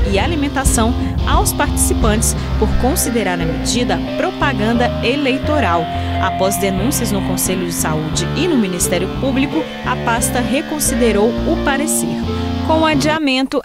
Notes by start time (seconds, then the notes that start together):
Already playing: F1 F2 C3 C5
0.00 F3
0.16 mid tom
0.31 F2 C3 F3
0.65 F2 C3 F3, kick, snare, floor tom, mid tom
0.82 C3 F3
0.98 muted distorted electric guitar stroke, mid tom
1.16 F1 C3 F3, floor tom
1.33 kick
1.51 C3 F3
1.67 F2 C3 F3, floor tom
2.01 D2 F2 C3 F3, kick, snare, floor tom
2.36 C2 F2 C3 F3, snare
2.52 C3 F3, floor tom
2.69 C2 C3 G3 C4
3.06 A#4
3.41 A#1 C5
3.74 A#1
4.07 C3 G3 C4 D#5
4.41 C2
4.75 D#2 D#5
5.43 F2 C3 F3 F5
5.94 F2
6.15 F5
6.77 C2 F2 C3 C5
6.82 F3
7.46 A#2
7.79 D#2
8.13 D2 D3 A3
8.17 D4
8.48 G4
8.80 C2
8.85 A4
9.15 C2
9.50 D3 A3 D4 C5
9.84 D2
10.17 C2
10.22 C5
10.85 A#1 A#2 F3 A#3 D5
11.38 A#1
11.57 D5
12.23 F2 A#2 F3 A#3
12.28 A4
12.94 D2